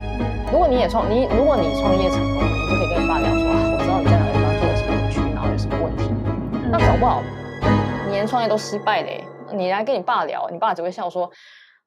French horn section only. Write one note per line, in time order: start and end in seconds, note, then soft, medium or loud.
0.00 0.47 G#3 medium
0.47 1.13 B3 medium
1.30 2.37 C#4 loud
2.40 2.95 D#3 loud
2.95 3.77 E4 loud
3.77 4.04 C#4 loud
4.04 5.66 G#3 loud
6.79 7.02 B3 medium